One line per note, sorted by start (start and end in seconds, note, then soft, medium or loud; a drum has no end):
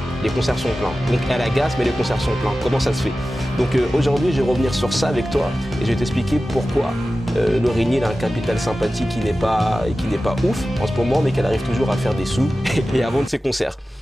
0.00 0.16 F1 medium
0.00 0.27 F2 medium
0.00 0.28 C3 loud
0.00 0.28 F3 loud
0.00 0.45 G#4 medium
0.00 0.44 G#5 medium
0.10 crash medium
0.28 0.49 B1 medium
0.28 0.47 F2 medium
0.28 0.47 C3 medium
0.28 0.48 F3 medium
0.28 snare loud
0.28 crash medium
0.48 0.62 C2 medium
0.48 0.67 C3 medium
0.48 0.67 G3 medium
0.48 0.68 C4 loud
0.48 kick loud
0.48 crash loud
0.66 0.80 C2 medium
0.66 1.05 C3 loud
0.66 1.06 G3 loud
0.66 1.06 C4 loud
0.66 0.86 D#4 medium
0.66 0.86 D#5 medium
0.66 crash medium
0.86 1.00 C2 medium
0.86 1.06 F4 medium
0.86 1.03 F5 medium
0.86 crash medium
1.04 1.19 C2 medium
1.04 1.24 C3 medium
1.04 1.25 G3 medium
1.04 1.26 C4 medium
1.04 1.25 F4 medium
1.04 1.25 F5 medium
1.04 snare loud
1.04 crash medium
1.25 1.39 C2 medium
1.25 1.44 C3 medium
1.25 1.44 G3 medium
1.25 1.45 C4 medium
1.25 1.45 G4 medium
1.25 1.44 G5 medium
1.25 kick medium
1.25 crash medium
1.44 1.59 C2 medium
1.44 1.83 C3 loud
1.44 1.83 G3 medium
1.44 1.84 C4 loud
1.44 1.82 G4 medium
1.44 1.84 G5 loud
1.44 kick loud
1.44 crash medium
1.65 1.78 C2 medium
1.65 crash medium
1.83 1.97 C2 medium
1.83 2.02 C3 medium
1.83 2.02 G3 medium
1.83 2.03 C4 medium
1.83 2.04 G4 medium
1.83 2.02 G5 medium
1.83 snare loud
1.83 crash medium
2.02 2.16 C2 medium
2.02 2.20 C3 medium
2.02 2.21 G3 medium
2.02 2.21 C4 medium
2.02 2.23 A#4 medium
2.02 2.22 A#5 medium
2.02 kick medium
2.02 crash medium
2.21 2.48 C2 loud
2.21 2.59 C3 medium
2.21 2.60 G3 medium
2.21 2.60 C4 loud
2.21 2.59 C5 medium
2.21 2.58 C6 loud
2.21 kick loud
2.21 crash medium
2.42 crash medium
2.60 2.74 C2 loud
2.60 2.78 C3 medium
2.60 2.79 G3 medium
2.60 2.79 C4 medium
2.60 snare loud
2.60 crash medium
2.79 2.94 C2 medium
2.79 2.98 C3 medium
2.79 2.98 G3 medium
2.79 2.99 C4 medium
2.79 kick medium
2.79 crash medium
2.99 3.25 C2 medium
2.99 3.36 C3 medium
2.99 3.36 G3 loud
2.99 3.37 C4 loud
2.99 kick loud
2.99 snare medium
3.37 3.52 C2 medium
3.37 3.56 C3 medium
3.37 3.56 G3 medium
3.37 3.57 C4 medium
3.37 snare medium
3.57 3.71 C2 medium
3.57 3.75 C3 medium
3.57 3.76 G3 medium
3.57 3.77 C4 medium
3.57 snare medium
3.76 3.91 C2 medium
3.76 3.95 C3 medium
3.76 3.95 G3 loud
3.76 3.96 C4 loud
3.76 kick loud
3.76 crash loud
3.96 4.10 C2 medium
3.96 4.14 C3 medium
3.96 4.14 G3 medium
4.16 4.29 C2 medium
4.16 4.34 C3 medium
4.16 4.34 G3 medium
4.16 snare loud
4.16 open hi-hat medium
4.35 4.49 C2 medium
4.35 4.53 C3 medium
4.35 4.53 G3 medium
4.35 4.55 C4 medium
4.35 4.58 C5 medium
4.35 kick medium
4.54 4.81 G1 medium
4.54 4.72 C3 medium
4.54 4.73 G3 medium
4.54 4.92 D#4 medium
4.54 4.95 D#5 medium
4.54 kick loud
4.54 open hi-hat medium
4.74 4.92 C3 medium
4.74 4.92 G3 medium
4.74 kick medium
4.93 5.11 C3 medium
4.93 5.08 C3 medium
4.93 5.11 G3 medium
4.93 snare loud
4.93 open hi-hat medium
5.13 5.27 C2 medium
5.13 5.30 C3 medium
5.13 5.31 G3 medium
5.13 5.32 F4 medium
5.13 5.33 F5 medium
5.32 5.46 C2 medium
5.32 5.51 C3 medium
5.32 5.51 G3 medium
5.32 5.51 C4 loud
5.32 6.46 G4 medium
5.32 6.49 G5 medium
5.32 kick medium
5.32 open hi-hat medium
5.52 5.65 C2 medium
5.52 5.70 C3 medium
5.52 5.70 G3 medium
5.71 5.84 C2 medium
5.71 5.89 C3 medium
5.71 5.89 G3 medium
5.71 snare loud
5.71 open hi-hat medium
5.91 6.04 C2 medium
5.91 6.08 C3 medium
5.91 6.08 G3 medium
5.91 kick medium
6.10 6.37 G1 medium
6.10 6.28 C3 medium
6.10 6.28 G3 medium
6.10 kick loud
6.10 open hi-hat medium
6.30 6.47 C3 medium
6.30 6.47 G3 medium
6.30 kick medium
6.49 6.62 C2 medium
6.49 6.67 C3 medium
6.49 6.67 G3 medium
6.49 snare loud
6.49 open hi-hat medium
6.68 6.82 A#1 medium
6.68 6.86 A#2 medium
6.68 6.87 F3 medium
6.68 6.87 A#3 loud
6.68 kick medium
6.87 7.00 A#1 loud
6.87 7.06 A#2 loud
6.87 7.06 F3 medium
6.87 7.06 A#3 loud
6.87 open hi-hat medium
7.07 7.20 A#1 medium
7.07 7.25 A#2 medium
7.07 7.25 F3 medium
7.27 7.40 A#1 loud
7.27 7.44 A#2 medium
7.27 7.44 F3 medium
7.27 snare loud
7.27 open hi-hat medium
7.46 7.60 A#1 medium
7.46 7.64 A#2 medium
7.46 7.64 F3 medium
7.46 7.54 C4 medium
7.46 kick medium
7.51 7.56 C5 medium
7.66 7.92 F1 medium
7.66 7.83 A#2 medium
7.66 7.83 F3 medium
7.66 8.03 D4 medium
7.66 8.04 D5 medium
7.66 kick loud
7.66 open hi-hat medium
7.85 8.03 A#2 medium
7.85 8.03 F3 medium
7.85 kick medium
8.04 8.17 A#2 medium
8.04 8.22 A#2 medium
8.04 8.22 F3 medium
8.04 snare loud
8.04 open hi-hat medium
8.24 8.37 A#1 medium
8.24 8.41 A#2 medium
8.24 8.41 F3 medium
8.24 8.43 D#4 medium
8.24 8.44 D#5 medium
8.43 8.57 A#1 medium
8.43 8.61 A#2 medium
8.43 8.61 F3 medium
8.43 8.62 A#3 loud
8.43 9.56 F4 medium
8.43 9.60 F5 medium
8.43 kick loud
8.43 open hi-hat medium
8.62 8.75 A#1 medium
8.62 8.80 A#2 medium
8.62 8.80 F3 medium
8.81 8.95 A#1 loud
8.81 8.99 A#2 medium
8.81 8.99 F3 medium
8.81 snare loud
8.81 open hi-hat medium
9.01 9.15 A#1 medium
9.01 9.19 A#2 medium
9.01 9.19 F3 medium
9.01 kick medium
9.21 9.47 F1 medium
9.21 9.38 A#2 medium
9.21 9.38 F3 medium
9.21 kick loud
9.21 open hi-hat medium
9.40 9.58 A#2 medium
9.40 9.58 F3 medium
9.40 kick medium
9.59 9.77 A#2 medium
9.59 9.73 A#2 medium
9.59 9.77 F3 medium
9.59 snare loud
9.59 open hi-hat medium
9.79 9.92 D2 medium
9.79 9.97 A#2 medium
9.79 9.97 F3 medium
9.98 10.12 C2 loud
9.98 10.16 C3 loud
9.98 10.17 G3 medium
9.98 10.17 C4 medium
9.98 kick medium
9.98 open hi-hat soft
10.18 10.31 C2 medium
10.18 10.35 C3 medium
10.18 10.35 G3 medium
10.36 10.50 C2 loud
10.36 10.54 C3 medium
10.36 10.54 G3 medium
10.36 snare loud
10.36 open hi-hat medium
10.56 10.70 C2 medium
10.56 10.74 C3 medium
10.56 10.74 G3 medium
10.56 10.75 C4 medium
10.56 10.78 C5 medium
10.56 kick medium
10.75 11.02 G1 medium
10.75 10.93 C3 medium
10.75 10.93 G3 medium
10.75 11.13 D#4 medium
10.75 11.13 D#5 medium
10.75 kick loud
10.75 open hi-hat medium
10.95 11.12 C3 medium
10.95 11.13 G3 medium
10.95 kick medium
11.14 11.32 C3 medium
11.14 11.28 C3 medium
11.14 11.32 G3 medium
11.14 snare loud
11.14 open hi-hat medium
11.33 11.46 C2 medium
11.33 11.51 C3 medium
11.33 11.51 G3 medium
11.33 11.52 F4 medium
11.33 11.55 F5 medium
11.52 11.66 C2 medium
11.52 11.71 C3 medium
11.52 11.72 G3 medium
11.52 11.72 C4 loud
11.52 12.66 G4 medium
11.52 12.70 G5 medium
11.52 kick loud
11.52 open hi-hat medium
11.72 11.85 C2 medium
11.72 11.90 C3 medium
11.72 11.90 G3 medium
11.91 12.05 C2 medium
11.91 12.09 C3 medium
11.91 12.10 G3 medium
11.91 snare loud
11.91 open hi-hat medium
12.11 12.25 C2 medium
12.11 12.29 C3 medium
12.11 12.29 G3 medium
12.11 kick medium
12.30 12.57 G1 medium
12.30 12.48 C3 medium
12.30 12.48 G3 medium
12.30 kick loud
12.30 open hi-hat medium
12.50 12.67 C3 medium
12.50 12.67 G3 medium
12.50 kick medium
12.68 12.83 A1 medium
12.68 12.86 C3 medium
12.68 12.87 G3 medium
12.68 snare loud
12.68 open hi-hat medium
12.88 13.02 A#1 medium
12.88 13.06 A#2 medium
12.88 13.07 F3 medium
12.88 13.07 A#3 medium
12.88 kick loud
13.07 13.21 A#1 loud
13.07 13.26 A#2 medium
13.07 13.26 F3 medium
13.07 13.27 A#3 loud
13.07 open hi-hat medium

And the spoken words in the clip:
les concerts sont pleins. Donc elle agace, mais les concerts sont pleins. Comment ça se fait? Donc euh, aujourd'hui, je vais revenir sur ça avec toi et je vais t'expliquer pourquoi euh, Laurie a un capital sympathique qui n'est pas qui n'est pas ouf en ce moment, mais qu'elle arrive toujours à faire des sous et à vendre ses concerts.